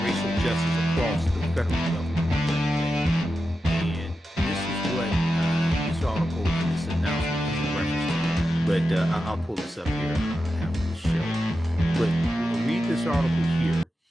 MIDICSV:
0, 0, Header, 1, 4, 480
1, 0, Start_track
1, 0, Key_signature, 1, "minor"
1, 0, Tempo, 593472
1, 1026, Time_signature, 4, 2, 24, 8
1, 11186, End_track
2, 0, Start_track
2, 0, Title_t, "Distorted electric guitar"
2, 0, Program_c, 0, 30
2, 0, Note_on_c, 0, 43, 96
2, 0, Note_on_c, 0, 55, 92
2, 296, Note_off_c, 0, 43, 0
2, 299, Note_off_c, 0, 55, 0
2, 300, Note_on_c, 0, 40, 95
2, 302, Note_on_c, 0, 52, 96
2, 776, Note_off_c, 0, 40, 0
2, 777, Note_off_c, 0, 52, 0
2, 783, Note_on_c, 0, 50, 90
2, 788, Note_on_c, 0, 62, 99
2, 898, Note_off_c, 0, 50, 0
2, 900, Note_off_c, 0, 62, 0
2, 901, Note_on_c, 0, 40, 77
2, 1096, Note_off_c, 0, 40, 0
2, 1141, Note_on_c, 0, 40, 83
2, 1336, Note_off_c, 0, 40, 0
2, 1378, Note_on_c, 0, 40, 101
2, 1382, Note_on_c, 0, 52, 106
2, 1492, Note_off_c, 0, 40, 0
2, 1497, Note_off_c, 0, 52, 0
2, 1502, Note_on_c, 0, 40, 66
2, 1696, Note_off_c, 0, 40, 0
2, 1749, Note_on_c, 0, 40, 76
2, 1868, Note_off_c, 0, 40, 0
2, 1872, Note_on_c, 0, 50, 91
2, 1872, Note_on_c, 0, 62, 100
2, 2462, Note_off_c, 0, 50, 0
2, 2462, Note_off_c, 0, 62, 0
2, 2476, Note_on_c, 0, 40, 97
2, 2477, Note_on_c, 0, 52, 98
2, 2584, Note_off_c, 0, 40, 0
2, 2585, Note_off_c, 0, 52, 0
2, 2605, Note_on_c, 0, 40, 79
2, 2787, Note_off_c, 0, 40, 0
2, 2962, Note_on_c, 0, 40, 93
2, 2965, Note_on_c, 0, 52, 110
2, 3067, Note_off_c, 0, 40, 0
2, 3068, Note_off_c, 0, 52, 0
2, 3078, Note_on_c, 0, 40, 82
2, 3264, Note_off_c, 0, 40, 0
2, 3553, Note_on_c, 0, 43, 89
2, 3561, Note_on_c, 0, 55, 100
2, 4141, Note_off_c, 0, 43, 0
2, 4145, Note_off_c, 0, 55, 0
2, 4155, Note_on_c, 0, 40, 96
2, 4157, Note_on_c, 0, 52, 106
2, 4622, Note_off_c, 0, 40, 0
2, 4623, Note_off_c, 0, 52, 0
2, 4633, Note_on_c, 0, 50, 84
2, 4638, Note_on_c, 0, 62, 101
2, 4741, Note_off_c, 0, 50, 0
2, 4744, Note_off_c, 0, 62, 0
2, 4753, Note_on_c, 0, 40, 81
2, 4940, Note_off_c, 0, 40, 0
2, 4994, Note_on_c, 0, 40, 74
2, 5180, Note_off_c, 0, 40, 0
2, 5224, Note_on_c, 0, 40, 94
2, 5229, Note_on_c, 0, 52, 105
2, 5336, Note_off_c, 0, 40, 0
2, 5339, Note_off_c, 0, 52, 0
2, 5356, Note_on_c, 0, 40, 70
2, 5541, Note_off_c, 0, 40, 0
2, 5585, Note_on_c, 0, 40, 68
2, 5701, Note_on_c, 0, 50, 87
2, 5703, Note_off_c, 0, 40, 0
2, 5708, Note_on_c, 0, 62, 104
2, 5811, Note_off_c, 0, 50, 0
2, 5816, Note_off_c, 0, 62, 0
2, 5821, Note_on_c, 0, 50, 85
2, 5825, Note_on_c, 0, 62, 112
2, 6534, Note_off_c, 0, 50, 0
2, 6536, Note_off_c, 0, 62, 0
2, 6542, Note_on_c, 0, 40, 96
2, 6546, Note_on_c, 0, 52, 99
2, 6774, Note_off_c, 0, 40, 0
2, 6776, Note_off_c, 0, 52, 0
2, 6784, Note_on_c, 0, 40, 92
2, 6789, Note_on_c, 0, 52, 95
2, 7370, Note_off_c, 0, 40, 0
2, 7378, Note_off_c, 0, 52, 0
2, 7380, Note_on_c, 0, 40, 71
2, 7572, Note_off_c, 0, 40, 0
2, 7975, Note_on_c, 0, 50, 99
2, 7982, Note_on_c, 0, 62, 103
2, 8211, Note_off_c, 0, 50, 0
2, 8214, Note_off_c, 0, 62, 0
2, 8219, Note_on_c, 0, 45, 90
2, 8227, Note_on_c, 0, 57, 90
2, 8333, Note_off_c, 0, 45, 0
2, 8336, Note_off_c, 0, 57, 0
2, 8341, Note_on_c, 0, 40, 76
2, 8533, Note_off_c, 0, 40, 0
2, 8588, Note_on_c, 0, 40, 72
2, 8777, Note_off_c, 0, 40, 0
2, 8945, Note_on_c, 0, 40, 87
2, 8950, Note_on_c, 0, 52, 98
2, 9056, Note_off_c, 0, 40, 0
2, 9058, Note_off_c, 0, 52, 0
2, 9058, Note_on_c, 0, 45, 96
2, 9068, Note_on_c, 0, 57, 111
2, 9292, Note_off_c, 0, 45, 0
2, 9298, Note_off_c, 0, 57, 0
2, 9314, Note_on_c, 0, 40, 64
2, 9500, Note_off_c, 0, 40, 0
2, 9546, Note_on_c, 0, 40, 93
2, 9548, Note_on_c, 0, 52, 95
2, 9897, Note_off_c, 0, 40, 0
2, 9898, Note_off_c, 0, 52, 0
2, 9902, Note_on_c, 0, 46, 97
2, 9908, Note_on_c, 0, 58, 108
2, 10616, Note_off_c, 0, 46, 0
2, 10620, Note_off_c, 0, 58, 0
2, 10624, Note_on_c, 0, 40, 79
2, 10632, Note_on_c, 0, 52, 109
2, 11186, Note_off_c, 0, 40, 0
2, 11186, Note_off_c, 0, 52, 0
2, 11186, End_track
3, 0, Start_track
3, 0, Title_t, "Picked electric bass"
3, 0, Program_c, 1, 34
3, 0, Note_on_c, 1, 31, 92
3, 270, Note_off_c, 1, 31, 0
3, 294, Note_on_c, 1, 28, 102
3, 748, Note_off_c, 1, 28, 0
3, 779, Note_on_c, 1, 38, 99
3, 889, Note_off_c, 1, 38, 0
3, 894, Note_on_c, 1, 28, 86
3, 1123, Note_off_c, 1, 28, 0
3, 1137, Note_on_c, 1, 28, 88
3, 1365, Note_off_c, 1, 28, 0
3, 1379, Note_on_c, 1, 28, 93
3, 1494, Note_off_c, 1, 28, 0
3, 1500, Note_on_c, 1, 28, 74
3, 1726, Note_off_c, 1, 28, 0
3, 1738, Note_on_c, 1, 28, 88
3, 1853, Note_off_c, 1, 28, 0
3, 1865, Note_on_c, 1, 38, 89
3, 2433, Note_off_c, 1, 38, 0
3, 2467, Note_on_c, 1, 28, 98
3, 2575, Note_off_c, 1, 28, 0
3, 2580, Note_on_c, 1, 28, 83
3, 2806, Note_off_c, 1, 28, 0
3, 2946, Note_on_c, 1, 28, 102
3, 3057, Note_off_c, 1, 28, 0
3, 3062, Note_on_c, 1, 28, 90
3, 3287, Note_off_c, 1, 28, 0
3, 3546, Note_on_c, 1, 31, 95
3, 4113, Note_off_c, 1, 31, 0
3, 4142, Note_on_c, 1, 28, 96
3, 4590, Note_off_c, 1, 28, 0
3, 4618, Note_on_c, 1, 38, 99
3, 4732, Note_off_c, 1, 38, 0
3, 4746, Note_on_c, 1, 28, 85
3, 4968, Note_off_c, 1, 28, 0
3, 4978, Note_on_c, 1, 28, 84
3, 5204, Note_off_c, 1, 28, 0
3, 5216, Note_on_c, 1, 28, 96
3, 5330, Note_off_c, 1, 28, 0
3, 5336, Note_on_c, 1, 28, 77
3, 5562, Note_off_c, 1, 28, 0
3, 5575, Note_on_c, 1, 28, 85
3, 5690, Note_off_c, 1, 28, 0
3, 5701, Note_on_c, 1, 38, 84
3, 5806, Note_off_c, 1, 38, 0
3, 5811, Note_on_c, 1, 38, 94
3, 6503, Note_off_c, 1, 38, 0
3, 6537, Note_on_c, 1, 28, 100
3, 6762, Note_off_c, 1, 28, 0
3, 6766, Note_on_c, 1, 28, 89
3, 7341, Note_off_c, 1, 28, 0
3, 7374, Note_on_c, 1, 28, 86
3, 7600, Note_off_c, 1, 28, 0
3, 7969, Note_on_c, 1, 38, 97
3, 8198, Note_off_c, 1, 38, 0
3, 8208, Note_on_c, 1, 33, 96
3, 8325, Note_off_c, 1, 33, 0
3, 8337, Note_on_c, 1, 28, 82
3, 8562, Note_off_c, 1, 28, 0
3, 8577, Note_on_c, 1, 28, 83
3, 8802, Note_off_c, 1, 28, 0
3, 8928, Note_on_c, 1, 28, 86
3, 9046, Note_off_c, 1, 28, 0
3, 9052, Note_on_c, 1, 33, 97
3, 9279, Note_off_c, 1, 33, 0
3, 9293, Note_on_c, 1, 28, 82
3, 9520, Note_off_c, 1, 28, 0
3, 9535, Note_on_c, 1, 28, 94
3, 9873, Note_off_c, 1, 28, 0
3, 9897, Note_on_c, 1, 34, 98
3, 10589, Note_off_c, 1, 34, 0
3, 10614, Note_on_c, 1, 28, 97
3, 11186, Note_off_c, 1, 28, 0
3, 11186, End_track
4, 0, Start_track
4, 0, Title_t, "Drums"
4, 59, Note_on_c, 9, 49, 84
4, 71, Note_on_c, 9, 38, 124
4, 140, Note_off_c, 9, 49, 0
4, 152, Note_off_c, 9, 38, 0
4, 300, Note_on_c, 9, 49, 64
4, 301, Note_on_c, 9, 36, 105
4, 381, Note_off_c, 9, 49, 0
4, 382, Note_off_c, 9, 36, 0
4, 542, Note_on_c, 9, 49, 88
4, 623, Note_off_c, 9, 49, 0
4, 782, Note_on_c, 9, 36, 114
4, 786, Note_on_c, 9, 49, 66
4, 863, Note_off_c, 9, 36, 0
4, 866, Note_off_c, 9, 49, 0
4, 1023, Note_on_c, 9, 36, 110
4, 1030, Note_on_c, 9, 49, 98
4, 1104, Note_off_c, 9, 36, 0
4, 1111, Note_off_c, 9, 49, 0
4, 1266, Note_on_c, 9, 49, 63
4, 1347, Note_off_c, 9, 49, 0
4, 1384, Note_on_c, 9, 36, 119
4, 1465, Note_off_c, 9, 36, 0
4, 1507, Note_on_c, 9, 49, 87
4, 1587, Note_off_c, 9, 49, 0
4, 1754, Note_on_c, 9, 49, 66
4, 1835, Note_off_c, 9, 49, 0
4, 1869, Note_on_c, 9, 36, 117
4, 1950, Note_off_c, 9, 36, 0
4, 1998, Note_on_c, 9, 49, 93
4, 2011, Note_on_c, 9, 38, 124
4, 2079, Note_off_c, 9, 49, 0
4, 2091, Note_off_c, 9, 38, 0
4, 2240, Note_on_c, 9, 49, 66
4, 2321, Note_off_c, 9, 49, 0
4, 2470, Note_on_c, 9, 36, 107
4, 2478, Note_on_c, 9, 49, 81
4, 2551, Note_off_c, 9, 36, 0
4, 2559, Note_off_c, 9, 49, 0
4, 2717, Note_on_c, 9, 49, 58
4, 2798, Note_off_c, 9, 49, 0
4, 2951, Note_on_c, 9, 36, 120
4, 2959, Note_on_c, 9, 49, 83
4, 3032, Note_off_c, 9, 36, 0
4, 3040, Note_off_c, 9, 49, 0
4, 3192, Note_on_c, 9, 49, 55
4, 3273, Note_off_c, 9, 49, 0
4, 3434, Note_on_c, 9, 49, 87
4, 3515, Note_off_c, 9, 49, 0
4, 3549, Note_on_c, 9, 36, 109
4, 3630, Note_off_c, 9, 36, 0
4, 3677, Note_on_c, 9, 49, 58
4, 3758, Note_off_c, 9, 49, 0
4, 3909, Note_on_c, 9, 49, 88
4, 3921, Note_on_c, 9, 38, 114
4, 3990, Note_off_c, 9, 49, 0
4, 4002, Note_off_c, 9, 38, 0
4, 4146, Note_on_c, 9, 36, 114
4, 4149, Note_on_c, 9, 49, 64
4, 4227, Note_off_c, 9, 36, 0
4, 4230, Note_off_c, 9, 49, 0
4, 4388, Note_on_c, 9, 49, 84
4, 4469, Note_off_c, 9, 49, 0
4, 4623, Note_on_c, 9, 36, 117
4, 4623, Note_on_c, 9, 49, 65
4, 4703, Note_off_c, 9, 49, 0
4, 4704, Note_off_c, 9, 36, 0
4, 4863, Note_on_c, 9, 49, 91
4, 4864, Note_on_c, 9, 36, 114
4, 4944, Note_off_c, 9, 49, 0
4, 4945, Note_off_c, 9, 36, 0
4, 5098, Note_on_c, 9, 49, 68
4, 5179, Note_off_c, 9, 49, 0
4, 5222, Note_on_c, 9, 36, 116
4, 5303, Note_off_c, 9, 36, 0
4, 5345, Note_on_c, 9, 49, 88
4, 5425, Note_off_c, 9, 49, 0
4, 5581, Note_on_c, 9, 49, 67
4, 5662, Note_off_c, 9, 49, 0
4, 5816, Note_on_c, 9, 36, 72
4, 5897, Note_off_c, 9, 36, 0
4, 6048, Note_on_c, 9, 47, 76
4, 6128, Note_off_c, 9, 47, 0
4, 6178, Note_on_c, 9, 38, 73
4, 6259, Note_off_c, 9, 38, 0
4, 6288, Note_on_c, 9, 45, 88
4, 6369, Note_off_c, 9, 45, 0
4, 6539, Note_on_c, 9, 38, 105
4, 6620, Note_off_c, 9, 38, 0
4, 6662, Note_on_c, 9, 38, 95
4, 6743, Note_off_c, 9, 38, 0
4, 6767, Note_on_c, 9, 51, 87
4, 6767, Note_on_c, 9, 57, 110
4, 6771, Note_on_c, 9, 36, 107
4, 6847, Note_off_c, 9, 51, 0
4, 6847, Note_off_c, 9, 57, 0
4, 6852, Note_off_c, 9, 36, 0
4, 7010, Note_on_c, 9, 51, 65
4, 7091, Note_off_c, 9, 51, 0
4, 7250, Note_on_c, 9, 51, 97
4, 7331, Note_off_c, 9, 51, 0
4, 7498, Note_on_c, 9, 51, 62
4, 7579, Note_off_c, 9, 51, 0
4, 7736, Note_on_c, 9, 51, 99
4, 7749, Note_on_c, 9, 38, 119
4, 7817, Note_off_c, 9, 51, 0
4, 7830, Note_off_c, 9, 38, 0
4, 7974, Note_on_c, 9, 36, 105
4, 7976, Note_on_c, 9, 51, 68
4, 8055, Note_off_c, 9, 36, 0
4, 8057, Note_off_c, 9, 51, 0
4, 8211, Note_on_c, 9, 51, 95
4, 8215, Note_on_c, 9, 36, 106
4, 8292, Note_off_c, 9, 51, 0
4, 8295, Note_off_c, 9, 36, 0
4, 8454, Note_on_c, 9, 51, 73
4, 8466, Note_on_c, 9, 38, 32
4, 8535, Note_off_c, 9, 51, 0
4, 8547, Note_off_c, 9, 38, 0
4, 8690, Note_on_c, 9, 51, 103
4, 8695, Note_on_c, 9, 36, 102
4, 8771, Note_off_c, 9, 51, 0
4, 8776, Note_off_c, 9, 36, 0
4, 8935, Note_on_c, 9, 36, 103
4, 8935, Note_on_c, 9, 51, 78
4, 9016, Note_off_c, 9, 36, 0
4, 9016, Note_off_c, 9, 51, 0
4, 9174, Note_on_c, 9, 51, 101
4, 9255, Note_off_c, 9, 51, 0
4, 9419, Note_on_c, 9, 51, 71
4, 9500, Note_off_c, 9, 51, 0
4, 9540, Note_on_c, 9, 36, 112
4, 9621, Note_off_c, 9, 36, 0
4, 9661, Note_on_c, 9, 51, 99
4, 9673, Note_on_c, 9, 38, 115
4, 9742, Note_off_c, 9, 51, 0
4, 9754, Note_off_c, 9, 38, 0
4, 9896, Note_on_c, 9, 51, 65
4, 9899, Note_on_c, 9, 36, 101
4, 9977, Note_off_c, 9, 51, 0
4, 9980, Note_off_c, 9, 36, 0
4, 10143, Note_on_c, 9, 51, 94
4, 10224, Note_off_c, 9, 51, 0
4, 10382, Note_on_c, 9, 51, 72
4, 10463, Note_off_c, 9, 51, 0
4, 10621, Note_on_c, 9, 36, 110
4, 10624, Note_on_c, 9, 51, 96
4, 10702, Note_off_c, 9, 36, 0
4, 10705, Note_off_c, 9, 51, 0
4, 10869, Note_on_c, 9, 51, 70
4, 10950, Note_off_c, 9, 51, 0
4, 11107, Note_on_c, 9, 51, 84
4, 11186, Note_off_c, 9, 51, 0
4, 11186, End_track
0, 0, End_of_file